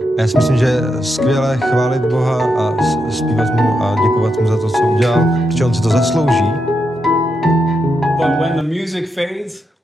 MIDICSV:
0, 0, Header, 1, 2, 480
1, 0, Start_track
1, 0, Key_signature, 4, "major"
1, 0, Tempo, 738916
1, 254, Time_signature, 12, 3, 24, 8
1, 254, Tempo, 824176
1, 1214, Tempo, 773196
1, 4574, Tempo, 793651
1, 5274, End_track
2, 0, Start_track
2, 0, Title_t, "Felt piano"
2, 0, Program_c, 0, 0
2, 0, Control_c, 0, 64, 127
2, 0, Note_on_c, 0, 42, 45
2, 0, Note_on_c, 0, 49, 40
2, 0, Note_on_c, 0, 61, 47
2, 0, Note_on_c, 0, 66, 48
2, 0, Note_on_c, 0, 69, 49
2, 0, Note_on_c, 0, 73, 72
2, 4, Note_off_c, 0, 66, 0
2, 4, Note_on_c, 0, 66, 48
2, 154, Note_off_c, 0, 69, 0
2, 221, Note_on_c, 0, 39, 56
2, 228, Note_off_c, 0, 42, 0
2, 232, Note_on_c, 0, 75, 77
2, 244, Note_off_c, 0, 73, 0
2, 249, Note_off_c, 0, 66, 0
2, 263, Control_c, 0, 64, 0
2, 266, Note_off_c, 0, 49, 0
2, 268, Note_off_c, 0, 61, 0
2, 361, Control_c, 0, 64, 127
2, 478, Note_on_c, 0, 51, 41
2, 716, Note_on_c, 0, 73, 72
2, 718, Note_off_c, 0, 75, 0
2, 726, Note_on_c, 0, 59, 45
2, 879, Note_off_c, 0, 51, 0
2, 968, Note_on_c, 0, 78, 81
2, 973, Note_off_c, 0, 73, 0
2, 975, Note_on_c, 0, 66, 47
2, 1121, Note_off_c, 0, 59, 0
2, 1209, Note_on_c, 0, 69, 47
2, 1356, Note_off_c, 0, 66, 0
2, 1436, Note_on_c, 0, 81, 79
2, 1447, Note_off_c, 0, 78, 0
2, 1447, Note_on_c, 0, 66, 44
2, 1594, Note_off_c, 0, 69, 0
2, 1651, Note_off_c, 0, 39, 0
2, 1676, Note_on_c, 0, 80, 80
2, 1683, Note_off_c, 0, 81, 0
2, 1687, Note_on_c, 0, 39, 49
2, 1834, Note_off_c, 0, 66, 0
2, 1929, Note_on_c, 0, 51, 44
2, 2049, Note_on_c, 0, 78, 72
2, 2051, Note_off_c, 0, 80, 0
2, 2170, Note_on_c, 0, 81, 78
2, 2178, Note_off_c, 0, 78, 0
2, 2180, Note_on_c, 0, 59, 47
2, 2326, Note_off_c, 0, 51, 0
2, 2412, Note_on_c, 0, 83, 81
2, 2419, Note_off_c, 0, 81, 0
2, 2425, Note_on_c, 0, 66, 51
2, 2567, Note_off_c, 0, 59, 0
2, 2663, Note_on_c, 0, 69, 50
2, 2805, Note_off_c, 0, 66, 0
2, 2892, Note_on_c, 0, 80, 83
2, 2895, Note_off_c, 0, 83, 0
2, 2901, Note_on_c, 0, 66, 50
2, 3049, Note_off_c, 0, 69, 0
2, 3120, Note_off_c, 0, 39, 0
2, 3134, Note_on_c, 0, 78, 64
2, 3142, Note_off_c, 0, 80, 0
2, 3147, Note_off_c, 0, 66, 0
2, 3147, Note_on_c, 0, 40, 57
2, 3158, Control_c, 0, 64, 0
2, 3254, Control_c, 0, 64, 127
2, 3389, Note_on_c, 0, 47, 39
2, 3614, Note_on_c, 0, 76, 76
2, 3619, Note_off_c, 0, 78, 0
2, 3624, Note_on_c, 0, 59, 48
2, 3766, Note_off_c, 0, 47, 0
2, 3846, Note_on_c, 0, 80, 84
2, 3854, Note_off_c, 0, 76, 0
2, 3858, Note_on_c, 0, 64, 49
2, 4000, Note_off_c, 0, 59, 0
2, 4092, Note_on_c, 0, 68, 52
2, 4238, Note_off_c, 0, 64, 0
2, 4319, Note_on_c, 0, 83, 80
2, 4327, Note_off_c, 0, 80, 0
2, 4330, Note_on_c, 0, 64, 46
2, 4475, Note_off_c, 0, 68, 0
2, 4547, Note_off_c, 0, 40, 0
2, 4560, Note_on_c, 0, 81, 83
2, 4564, Note_off_c, 0, 83, 0
2, 4570, Note_off_c, 0, 64, 0
2, 4572, Note_on_c, 0, 40, 56
2, 4582, Control_c, 0, 64, 0
2, 4691, Control_c, 0, 64, 127
2, 4806, Note_on_c, 0, 49, 46
2, 4920, Note_off_c, 0, 81, 0
2, 4921, Note_on_c, 0, 80, 79
2, 5039, Note_on_c, 0, 78, 82
2, 5045, Note_off_c, 0, 80, 0
2, 5053, Note_on_c, 0, 61, 47
2, 5195, Note_off_c, 0, 49, 0
2, 5274, Note_off_c, 0, 40, 0
2, 5274, Note_off_c, 0, 61, 0
2, 5274, Note_off_c, 0, 78, 0
2, 5274, End_track
0, 0, End_of_file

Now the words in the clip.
A já si myslím, že je skvělé chválit Boha a zpívat mu a děkovat mu za to, co udělal, protože on si to zaslouží, But when the music fades,